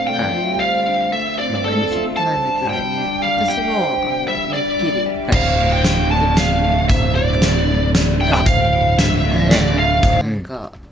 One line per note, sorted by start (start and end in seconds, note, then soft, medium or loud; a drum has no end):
0.00 0.35 D2 soft
0.00 0.61 D3 soft
0.00 1.14 C4 soft
0.07 1.12 A3 soft
0.07 0.35 D5 soft
0.07 0.62 G5 medium
0.35 1.66 F4 soft
0.35 0.61 E5 soft
0.60 1.93 D2 soft
0.60 1.14 C5 soft
0.60 1.12 F5 medium
0.87 2.18 D3 soft
1.12 1.65 A3 soft
1.12 1.38 E5 medium
1.39 2.19 C4 soft
1.39 1.64 D5 medium
1.39 1.66 D5 soft
1.64 2.21 A3 soft
1.64 2.02 A4 soft
1.64 1.93 D5 soft
1.91 2.18 F4 soft
1.91 2.19 E5 soft
2.17 3.50 G2 soft
2.17 2.71 C5 medium
2.17 2.69 A5 medium
2.45 3.76 D3 soft
2.69 3.22 G3 soft
2.69 3.24 G5 medium
2.97 4.28 D4 soft
2.97 3.22 D5 soft
3.22 4.27 G3 soft
3.22 3.49 D5 soft
3.22 3.50 F5 medium
3.48 4.80 G4 soft
3.48 3.76 E5 soft
3.48 4.24 G5 soft
3.75 5.06 G2 soft
3.75 4.28 C5 medium
4.01 5.32 D3 soft
4.28 4.79 G3 soft
4.28 4.53 E5 medium
4.53 5.33 D4 soft
4.53 5.02 D5 soft
4.53 4.79 D5 soft
4.80 5.33 G3 soft
4.80 5.07 D5 soft
5.06 5.32 G4 soft
5.06 5.33 E5 soft
5.32 6.86 D1 medium
5.32 6.90 D2 soft
5.32 5.85 C5 medium
5.32 5.70 F5 medium
5.32 kick medium
5.32 crash medium
5.59 6.36 A2 soft
5.72 6.11 G5 medium
5.84 7.42 D3 soft
5.84 snare medium
5.84 closed hi-hat soft
6.11 6.63 A3 soft
6.11 6.37 D5 medium
6.11 6.38 A5 medium
6.37 7.15 A2 soft
6.37 6.64 D5 medium
6.37 6.88 F5 medium
6.37 snare medium
6.37 closed hi-hat soft
6.64 7.68 A3 soft
6.64 6.90 E5 medium
6.89 8.43 D1 medium
6.89 8.46 D2 medium
6.89 7.42 C5 medium
6.89 7.15 E5 medium
6.89 kick medium
6.89 closed hi-hat soft
7.15 7.93 A2 soft
7.15 7.90 D5 medium
7.42 8.99 D3 soft
7.42 snare medium
7.42 closed hi-hat soft
7.68 8.20 A3 soft
7.68 7.94 D5 medium
7.94 8.71 A2 medium
7.94 8.21 D5 medium
7.94 snare medium
7.94 closed hi-hat soft
8.20 9.25 A3 soft
8.20 8.47 E5 medium
8.20 8.45 G5 medium
8.46 10.00 D1 medium
8.46 10.03 D2 medium
8.46 8.99 C5 medium
8.46 8.98 F5 medium
8.46 kick medium
8.46 closed hi-hat soft
8.72 9.50 A2 soft
8.98 10.21 D3 medium
8.98 9.47 E5 medium
8.98 snare medium
8.98 closed hi-hat soft
9.25 9.77 A3 medium
9.25 9.50 D5 medium
9.51 10.21 A2 medium
9.51 9.78 D5 medium
9.51 9.77 D5 medium
9.51 snare medium
9.51 closed hi-hat soft
9.77 10.21 A3 soft
9.77 10.03 E5 medium
9.77 10.21 F5 medium
10.03 10.21 D1 medium
10.03 10.21 D2 medium
10.03 10.21 C5 medium
10.03 kick medium
10.03 closed hi-hat soft